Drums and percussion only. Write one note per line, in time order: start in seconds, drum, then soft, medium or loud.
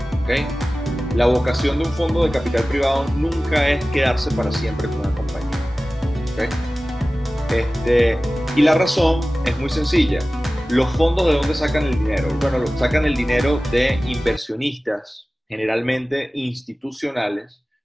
0.00 cross-stick medium
0.00 closed hi-hat medium
0.12 kick loud
0.12 closed hi-hat medium
0.37 cross-stick medium
0.37 open hi-hat loud
0.37 low conga loud
0.50 closed hi-hat medium
0.61 kick loud
0.61 cross-stick medium
0.61 clap loud
0.61 closed hi-hat medium
0.86 open hi-hat loud
0.86 low conga loud
0.99 cross-stick medium
0.99 closed hi-hat medium
1.11 kick loud
1.11 cross-stick medium
1.11 closed hi-hat medium
1.11 ride medium
1.35 open hi-hat loud
1.35 ride medium
1.48 cross-stick medium
1.48 closed hi-hat medium
1.60 kick loud
1.60 clap loud
1.60 closed hi-hat medium
1.60 ride medium
1.73 cross-stick medium
1.84 open hi-hat loud
1.84 ride medium
1.84 low conga medium
1.97 closed hi-hat medium
2.09 kick loud
2.09 cross-stick medium
2.09 closed hi-hat medium
2.09 ride medium
2.22 low conga medium
2.34 cross-stick medium
2.34 open hi-hat loud
2.34 ride medium
2.46 closed hi-hat medium
2.58 kick loud
2.58 clap loud
2.58 closed hi-hat medium
2.58 ride medium
2.71 cross-stick medium
2.83 open hi-hat loud
2.83 ride medium
2.95 cross-stick medium
2.95 closed hi-hat medium
3.07 kick loud
3.07 closed hi-hat medium
3.07 ride medium
3.32 cross-stick medium
3.32 open hi-hat loud
3.32 ride medium
3.45 clap soft
3.45 closed hi-hat medium
3.57 kick loud
3.57 cross-stick medium
3.57 clap loud
3.57 open hi-hat medium
3.57 ride medium
3.81 open hi-hat loud
3.81 ride medium
3.81 low conga medium
3.94 cross-stick medium
3.94 closed hi-hat medium
4.06 kick loud
4.06 closed hi-hat medium
4.06 ride medium
4.18 cross-stick medium
4.30 open hi-hat loud
4.30 ride medium
4.30 low conga loud
4.43 closed hi-hat medium
4.55 kick loud
4.55 cross-stick medium
4.55 clap loud
4.55 closed hi-hat medium
4.55 ride medium
4.79 cross-stick medium
4.79 open hi-hat loud
4.79 ride medium
4.79 low conga loud
4.92 closed hi-hat medium
5.04 kick loud
5.04 closed hi-hat medium
5.04 ride medium
5.17 cross-stick medium
5.29 open hi-hat loud
5.29 ride medium
5.41 cross-stick soft
5.41 closed hi-hat medium
5.53 kick loud
5.53 clap loud
5.53 closed hi-hat medium
5.53 ride medium
5.78 cross-stick medium
5.78 open hi-hat loud
5.78 ride medium
5.78 low conga medium
5.91 closed hi-hat medium
6.02 kick loud
6.02 cross-stick medium
6.02 closed hi-hat medium
6.02 ride medium
6.15 low conga medium
6.27 open hi-hat loud
6.27 ride medium
6.40 cross-stick medium
6.40 closed hi-hat medium
6.52 kick loud
6.52 clap loud
6.52 closed hi-hat medium
6.52 ride medium
6.64 cross-stick medium
6.76 open hi-hat loud
6.76 ride medium
6.89 closed hi-hat medium
7.01 kick loud
7.01 cross-stick medium
7.01 closed hi-hat medium
7.01 ride medium
7.25 cross-stick medium
7.25 open hi-hat loud
7.25 ride medium
7.38 clap soft
7.38 closed hi-hat medium
7.50 kick loud
7.50 clap loud
7.50 open hi-hat medium
7.50 ride medium
7.63 cross-stick medium
7.75 open hi-hat loud
7.75 ride medium
7.75 low conga medium
7.87 cross-stick medium
7.87 closed hi-hat medium
7.99 kick loud
7.99 open hi-hat medium
7.99 ride medium
8.24 cross-stick medium
8.24 open hi-hat loud
8.24 ride medium
8.24 low conga loud
8.36 closed hi-hat medium
8.48 cross-stick soft
8.48 clap loud
8.48 closed hi-hat medium
8.48 ride medium
8.73 open hi-hat loud
8.73 ride medium
8.73 low conga medium
8.86 cross-stick medium
8.86 closed hi-hat medium
8.98 kick loud
8.98 cross-stick soft
8.98 closed hi-hat medium
8.98 ride medium
9.22 open hi-hat loud
9.22 ride medium
9.35 cross-stick medium
9.35 closed hi-hat medium
9.47 kick loud
9.47 clap loud
9.47 closed hi-hat medium
9.47 ride medium
9.59 cross-stick medium
9.71 open hi-hat loud
9.71 ride medium
9.71 low conga medium
9.84 closed hi-hat medium
9.96 kick loud
9.96 cross-stick medium
9.96 closed hi-hat medium
9.96 ride medium
10.09 low conga medium
10.20 cross-stick medium
10.20 open hi-hat loud
10.20 ride medium
10.33 closed hi-hat medium
10.45 kick loud
10.45 clap loud
10.45 closed hi-hat medium
10.45 ride medium
10.58 cross-stick medium
10.70 open hi-hat loud
10.70 ride medium
10.82 cross-stick medium
10.82 closed hi-hat medium
10.94 kick loud
10.94 closed hi-hat medium
10.94 ride soft
11.19 cross-stick medium
11.19 open hi-hat loud
11.19 ride medium
11.32 clap soft
11.32 closed hi-hat medium
11.43 kick loud
11.43 cross-stick medium
11.43 clap loud
11.43 open hi-hat medium
11.43 ride medium
11.68 open hi-hat loud
11.68 ride medium
11.68 low conga medium
11.81 cross-stick medium
11.81 closed hi-hat medium
11.93 kick loud
11.93 closed hi-hat medium
11.93 ride soft
12.05 cross-stick medium
12.17 open hi-hat loud
12.17 ride medium
12.17 low conga medium
12.30 closed hi-hat medium
12.42 kick loud
12.42 cross-stick medium
12.42 clap loud
12.42 closed hi-hat medium
12.42 ride soft
12.66 cross-stick medium
12.66 open hi-hat loud
12.66 ride medium
12.66 low conga medium
12.79 closed hi-hat medium
12.91 kick loud
12.91 closed hi-hat medium
12.91 ride medium
13.04 cross-stick medium
13.16 open hi-hat loud
13.16 ride medium
13.28 cross-stick medium
13.28 closed hi-hat medium
13.40 kick loud
13.40 clap loud
13.40 closed hi-hat medium
13.40 ride medium
13.65 cross-stick medium
13.65 open hi-hat loud
13.65 ride medium
13.65 low conga medium
13.77 closed hi-hat medium
13.89 kick loud
13.89 cross-stick medium
13.89 closed hi-hat medium
13.89 ride soft
14.02 low conga medium
14.14 open hi-hat loud
14.14 ride medium
14.27 cross-stick medium
14.27 closed hi-hat medium